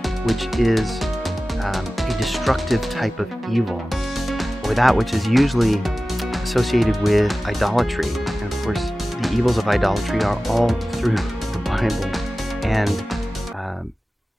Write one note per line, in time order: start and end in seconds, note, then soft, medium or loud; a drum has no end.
0.00 2.91 F#3 medium
0.00 1.94 C#4 medium
0.04 0.26 F#1 loud
0.04 0.14 F#3 loud
0.04 1.96 A#3 medium
0.04 0.32 F#4 loud
0.04 kick loud
0.04 snare medium
0.04 closed hi-hat medium
0.17 closed hi-hat soft
0.28 0.50 F#1 loud
0.28 0.40 A#3 medium
0.28 snare medium
0.28 closed hi-hat medium
0.41 0.47 C#4 medium
0.41 0.69 F#4 medium
0.41 closed hi-hat soft
0.53 0.63 F#1 loud
0.53 0.63 A#3 loud
0.53 kick loud
0.53 snare medium
0.53 closed hi-hat medium
0.65 closed hi-hat soft
0.77 0.98 F#1 medium
0.77 0.87 F#3 medium
0.77 0.96 F#4 medium
0.77 snare medium
0.77 closed hi-hat medium
0.89 1.01 A#3 medium
0.89 closed hi-hat soft
1.01 1.12 F#1 medium
1.01 1.11 F#3 loud
1.01 1.88 D#4 medium
1.01 kick loud
1.01 snare medium
1.01 closed hi-hat medium
1.13 closed hi-hat soft
1.25 1.36 F#2 loud
1.25 1.37 A#3 medium
1.25 snare medium
1.25 closed hi-hat medium
1.37 1.43 C#4 medium
1.37 kick medium
1.37 closed hi-hat soft
1.49 1.71 F#1 medium
1.49 1.59 A#3 loud
1.49 kick loud
1.49 snare medium
1.49 closed hi-hat medium
1.62 closed hi-hat soft
1.74 1.84 F#1 medium
1.74 1.84 F#3 medium
1.74 snare medium
1.74 closed hi-hat medium
1.86 1.97 A#3 medium
1.86 closed hi-hat soft
1.98 2.19 E1 loud
1.98 2.08 E3 loud
1.98 2.94 B3 medium
1.98 2.26 E4 loud
1.98 2.94 E4 medium
1.98 kick loud
1.98 snare medium
1.98 closed hi-hat medium
2.10 snare medium
2.10 closed hi-hat soft
2.22 2.44 E1 medium
2.22 2.34 F#3 medium
2.22 snare medium
2.22 closed hi-hat medium
2.34 2.40 B3 medium
2.34 2.62 D#4 loud
2.34 snare medium
2.34 closed hi-hat soft
2.46 2.68 E2 loud
2.46 2.56 F#3 loud
2.46 kick loud
2.46 snare medium
2.46 closed hi-hat medium
2.58 snare medium
2.58 closed hi-hat soft
2.71 2.92 E1 medium
2.71 2.80 E3 medium
2.71 2.89 B3 medium
2.71 snare loud
2.71 closed hi-hat medium
2.83 2.94 F#3 medium
2.83 snare medium
2.83 closed hi-hat soft
2.95 3.05 E3 loud
3.19 3.30 F#3 medium
3.31 3.41 B3 medium
3.43 3.53 F#3 medium
3.55 3.61 F#4 medium
3.67 3.77 B3 medium
3.79 3.85 E3 medium
3.91 4.13 F#1 loud
3.91 4.01 F#3 loud
3.91 7.75 F#3 medium
3.91 5.83 A#3 medium
3.91 4.19 C#4 loud
3.91 5.83 C#4 medium
3.91 kick loud
3.91 closed hi-hat medium
3.91 crash loud
4.04 closed hi-hat soft
4.16 4.37 F#1 loud
4.16 4.27 A#3 medium
4.16 open hi-hat loud
4.28 4.34 C#4 medium
4.28 4.56 C#4 loud
4.28 closed hi-hat soft
4.40 4.51 F#1 loud
4.40 4.50 A#3 loud
4.40 kick loud
4.40 snare loud
4.40 clap medium
4.40 closed hi-hat medium
4.52 closed hi-hat soft
4.64 4.86 F#1 medium
4.64 4.74 F#3 medium
4.64 4.83 C#4 medium
4.64 open hi-hat medium
4.76 4.88 A#3 medium
4.76 closed hi-hat soft
4.88 4.99 F#1 loud
4.88 4.98 F#3 loud
4.88 5.76 A#3 medium
4.88 kick loud
4.88 closed hi-hat medium
5.01 closed hi-hat soft
5.13 5.23 F#2 medium
5.13 5.24 A#3 medium
5.13 open hi-hat loud
5.25 5.31 C#4 medium
5.25 closed hi-hat soft
5.37 5.58 F#1 medium
5.37 5.47 A#3 loud
5.37 kick loud
5.37 snare loud
5.37 clap medium
5.37 closed hi-hat medium
5.49 closed hi-hat soft
5.61 5.72 F#1 medium
5.61 5.71 F#3 medium
5.61 open hi-hat medium
5.73 5.85 A#3 medium
5.73 closed hi-hat soft
5.85 6.06 B1 loud
5.85 5.95 D#3 loud
5.85 7.77 B3 medium
5.85 7.77 D#4 medium
5.85 6.13 F#4 loud
5.85 kick loud
5.85 closed hi-hat medium
5.97 closed hi-hat soft
6.09 6.31 B1 loud
6.09 6.21 F#3 medium
6.09 open hi-hat loud
6.21 6.27 B3 medium
6.21 6.49 F#4 loud
6.21 closed hi-hat soft
6.34 6.55 F#1 loud
6.34 6.43 F#3 loud
6.34 kick loud
6.34 snare loud
6.34 clap medium
6.34 closed hi-hat medium
6.46 closed hi-hat soft
6.58 6.79 B1 loud
6.58 6.68 D#3 medium
6.58 6.76 F#4 medium
6.58 open hi-hat medium
6.70 6.81 F#3 medium
6.70 closed hi-hat soft
6.82 7.03 F#1 loud
6.82 6.92 D#3 loud
6.82 7.69 D#4 medium
6.82 kick loud
6.82 closed hi-hat medium
6.94 closed hi-hat soft
7.06 7.27 B1 medium
7.06 7.17 F#3 medium
7.06 kick medium
7.06 open hi-hat loud
7.18 7.24 B3 medium
7.18 closed hi-hat soft
7.30 7.52 B1 medium
7.30 7.40 F#3 loud
7.30 kick loud
7.30 snare loud
7.30 clap medium
7.30 closed hi-hat medium
7.42 closed hi-hat soft
7.54 7.65 B1 medium
7.54 7.64 D#3 medium
7.54 open hi-hat medium
7.66 7.78 F#3 medium
7.66 closed hi-hat soft
7.78 8.00 C#2 loud
7.78 7.88 F3 loud
7.78 11.62 F3 medium
7.78 9.70 G#3 medium
7.78 13.53 C#4 medium
7.78 8.07 G#4 loud
7.78 kick loud
7.78 closed hi-hat medium
7.91 closed hi-hat soft
8.03 8.24 C#2 loud
8.03 8.14 G#3 medium
8.03 open hi-hat loud
8.15 8.21 C#4 medium
8.15 8.43 G#4 loud
8.15 closed hi-hat soft
8.27 8.38 C#2 loud
8.27 8.37 G#3 loud
8.27 kick loud
8.27 snare loud
8.27 clap medium
8.27 closed hi-hat medium
8.39 closed hi-hat soft
8.51 8.72 C#2 loud
8.51 8.61 F3 medium
8.51 8.70 G#4 medium
8.51 open hi-hat medium
8.63 8.75 G#3 medium
8.63 closed hi-hat soft
8.75 8.86 C#2 loud
8.75 8.85 F3 loud
8.75 9.63 F4 loud
8.75 kick loud
8.75 closed hi-hat medium
8.88 closed hi-hat soft
8.99 9.10 G#1 loud
8.99 9.11 G#3 medium
8.99 open hi-hat loud
9.12 9.18 C#4 medium
9.12 closed hi-hat soft
9.24 9.45 C#2 medium
9.24 9.34 G#3 loud
9.24 kick loud
9.24 snare loud
9.24 clap medium
9.24 closed hi-hat medium
9.36 closed hi-hat soft
9.48 9.59 C#2 medium
9.48 9.58 F3 medium
9.48 open hi-hat medium
9.60 9.72 G#3 medium
9.60 closed hi-hat soft
9.72 9.93 A#1 medium
9.72 9.82 F3 loud
9.72 11.64 A#3 medium
9.72 10.00 F4 loud
9.72 kick loud
9.72 closed hi-hat medium
9.84 closed hi-hat soft
9.96 10.18 A#1 medium
9.96 10.08 A#3 medium
9.96 open hi-hat loud
10.08 10.14 C#4 medium
10.08 10.36 D#4 loud
10.08 closed hi-hat soft
10.20 10.42 A#2 loud
10.20 10.30 A#3 loud
10.20 kick loud
10.20 snare loud
10.20 clap medium
10.20 closed hi-hat medium
10.33 closed hi-hat soft
10.45 10.66 A#1 loud
10.45 10.55 F3 medium
10.45 10.63 B3 medium
10.45 open hi-hat medium
10.57 10.68 A#3 medium
10.57 closed hi-hat soft
10.69 10.90 F2 loud
10.69 10.79 F3 loud
10.69 11.56 A#3 medium
10.69 kick loud
10.69 closed hi-hat medium
10.81 snare soft
10.81 closed hi-hat soft
10.93 11.04 C#2 loud
10.93 11.05 A#3 medium
10.93 kick medium
10.93 open hi-hat loud
11.05 11.15 C#4 medium
11.05 closed hi-hat soft
11.17 11.39 A#1 medium
11.17 11.27 A#3 medium
11.17 kick loud
11.17 snare loud
11.17 clap medium
11.17 closed hi-hat medium
11.29 11.35 A#4 medium
11.29 closed hi-hat soft
11.41 11.63 A#1 medium
11.41 11.51 C#4 medium
11.41 open hi-hat medium
11.54 11.60 F3 medium
11.54 closed hi-hat soft
11.66 11.87 F#1 loud
11.66 11.76 F#3 loud
11.66 13.53 F#3 medium
11.66 13.53 A#3 medium
11.66 11.94 C#4 loud
11.66 kick loud
11.66 closed hi-hat medium
11.78 closed hi-hat soft
11.90 12.11 F#1 loud
11.90 12.01 A#3 medium
11.90 open hi-hat loud
12.02 12.08 C#4 medium
12.02 12.30 C#4 loud
12.02 closed hi-hat soft
12.14 12.25 F#1 loud
12.14 12.24 A#3 loud
12.14 kick loud
12.14 snare loud
12.14 clap medium
12.14 closed hi-hat medium
12.26 closed hi-hat soft
12.38 12.60 F#1 loud
12.38 12.48 F#3 medium
12.38 12.57 C#4 medium
12.38 open hi-hat loud
12.50 12.62 A#3 medium
12.50 closed hi-hat soft
12.62 12.73 F#1 loud
12.62 12.72 F#3 loud
12.62 13.50 A#3 loud
12.62 kick loud
12.62 closed hi-hat medium
12.75 closed hi-hat soft
12.87 12.97 F#2 loud
12.87 12.98 A#3 medium
12.87 open hi-hat loud
12.99 13.05 C#4 medium
12.99 closed hi-hat soft
13.11 13.32 F#1 medium
13.11 13.21 A#3 loud
13.11 kick loud
13.11 snare loud
13.11 clap medium
13.11 closed hi-hat medium
13.23 closed hi-hat soft
13.35 13.46 F#1 medium
13.35 13.45 F#3 medium
13.35 open hi-hat medium
13.47 13.53 A#3 medium
13.47 closed hi-hat soft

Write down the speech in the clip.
which is um, a destructive type of evil, or that which is usually associated with idolatry. And of course, the evils of idolatry are all through the Bible. And um,